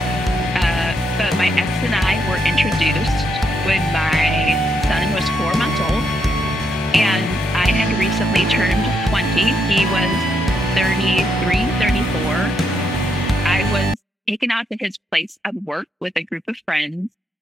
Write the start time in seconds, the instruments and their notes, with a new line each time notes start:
Already playing: fingered electric bass B1, distorted electric guitar B2 F#3, violin F#5
0.07 distorted electric guitar F#3 B3 D4
0.27 fingered electric bass B1, kick, open hi-hat
0.43 distorted electric guitar F#3 B3 D4
0.60 fingered electric bass B1, distorted electric guitar B2 F#3 B3 D4, kick, open hi-hat
0.77 distorted electric guitar F#3 B3 D4
0.96 fingered electric bass B1, open hi-hat
1.30 fingered electric bass F#2, distorted electric guitar B2 F#3 B3 D4, snare, open hi-hat
1.47 distorted electric guitar F#3 B3 D4
1.65 fingered electric bass A1, distorted electric guitar B2 F#3 B3 D4, open hi-hat
1.83 distorted electric guitar F#3 B3 D4, snare
2.00 fingered electric bass G1, distorted electric guitar G2 D3 G3 B3 D4, violin A5, kick, open hi-hat
2.36 fingered electric bass G1, distorted electric guitar D3 G3 B3 D4, snare, open hi-hat
2.54 muted distorted electric guitar stroke
2.71 fingered electric bass G1, distorted electric guitar G2 D3 G3 B3 D4, snare, open hi-hat
2.89 distorted electric guitar G3 B3 D4
3.07 violin G5, kick, open hi-hat
3.25 distorted electric guitar G3 B3 D4
3.42 fingered electric bass G1, distorted electric guitar D3 G3 B3, violin A5, kick, open hi-hat
3.46 distorted electric guitar D4
3.60 distorted electric guitar G3 B3 D4
3.78 fingered electric bass G1, violin G5, open hi-hat
4.13 fingered electric bass G1, distorted electric guitar G2 D3 G3 B3 D4, violin F#5, snare, open hi-hat
4.31 distorted electric guitar G3 B3 D4
4.47 fingered electric bass D2, distorted electric guitar D3 G3 B3 D4, open hi-hat
4.65 distorted electric guitar G3 B3 D4, snare
4.82 fingered electric bass D2, distorted electric guitar D3 F#3 A3 D4, violin A5, kick, open hi-hat
5.17 fingered electric bass D2, distorted electric guitar D3 F#3 A3 D4, violin C#6, snare, open hi-hat
5.36 muted distorted electric guitar stroke
5.52 fingered electric bass D2, distorted electric guitar D3 F#3 A3 D4, snare, open hi-hat
5.70 distorted electric guitar F#3 A3 D4
5.89 fingered electric bass D2, kick, open hi-hat
6.05 distorted electric guitar F#3 A3 D4
6.23 fingered electric bass D2, distorted electric guitar D3 F#3 A3 D4, kick, open hi-hat
6.40 distorted electric guitar F#3 A3 D4
6.60 fingered electric bass D2, open hi-hat
6.93 fingered electric bass A2, distorted electric guitar D3 F#3 A3 D4, snare, open hi-hat
7.11 distorted electric guitar F#3 A3 D4
7.28 fingered electric bass G1, distorted electric guitar D3 F#3 A3 D4, open hi-hat
7.46 distorted electric guitar F#3 A3 D4
7.63 fingered electric bass A1, distorted electric guitar A2 E3 A3 C#4 E4, violin A5, kick, crash
7.99 fingered electric bass A1, distorted electric guitar E3 A3 C#4 E4, open hi-hat
8.17 distorted electric guitar A3 C#4 E4, muted distorted electric guitar stroke
8.35 fingered electric bass A1, distorted electric guitar A2 E3 A3 C#4 E4, snare, open hi-hat
8.53 distorted electric guitar A3 C#4 E4
8.70 distorted electric guitar E3 A3 C#4 E4, violin G5, kick, open hi-hat
8.88 distorted electric guitar A3 C#4 E4, muted distorted electric guitar stroke
9.05 fingered electric bass A1, distorted electric guitar E3 A3 C#4 E4, violin A5, kick, open hi-hat
9.23 distorted electric guitar A3 C#4 E4
9.42 fingered electric bass A1, open hi-hat
9.59 muted distorted electric guitar stroke
9.76 fingered electric bass A1, distorted electric guitar A2 E3 A3 C#4 E4, violin B5, snare, open hi-hat
9.94 distorted electric guitar A3 C#4 E4
10.12 fingered electric bass E2, distorted electric guitar E3 A3 C#4 E4, open hi-hat
10.29 distorted electric guitar A3 C#4 E4
10.47 fingered electric bass B1, distorted electric guitar B2 F#3 B3 D4, violin A5, kick, open hi-hat
10.81 fingered electric bass B1, distorted electric guitar B2 F#3 B3 D4, snare, open hi-hat
11.00 distorted electric guitar F#3 B3 D4, muted distorted electric guitar stroke
11.17 fingered electric bass B1, distorted electric guitar B2 F#3 B3 D4, violin F#5, snare, open hi-hat
11.35 distorted electric guitar F#3 B3 D4
11.53 fingered electric bass B1, distorted electric guitar B2 F#3 B3 D4, kick, open hi-hat
11.71 distorted electric guitar F#3 B3 D4, muted distorted electric guitar stroke
11.88 fingered electric bass B1, distorted electric guitar B2 F#3 B3 D4, kick, open hi-hat
12.05 distorted electric guitar F#3 B3 D4
12.24 fingered electric bass B1, open hi-hat
12.41 muted distorted electric guitar stroke
12.58 fingered electric bass F#2, distorted electric guitar B2 F#3 B3 D4, snare, open hi-hat
12.76 distorted electric guitar F#3 B3 D4
12.94 fingered electric bass F#1, distorted electric guitar B2 F#3 B3 D4, open hi-hat
13.11 distorted electric guitar F#3 B3 D4, snare
13.28 fingered electric bass G1, distorted electric guitar G2 D3 G3 B3 D4, violin A5, kick, open hi-hat
13.64 fingered electric bass G1, distorted electric guitar D3 G3 B3 D4, open hi-hat
13.82 distorted electric guitar G3 B3 D4, muted distorted electric guitar stroke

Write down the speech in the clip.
Uh, but my ex and I were introduced when my son was four months old. And I had recently turned 20. He was 33, 34. I was taken out to his place of work with a group of friends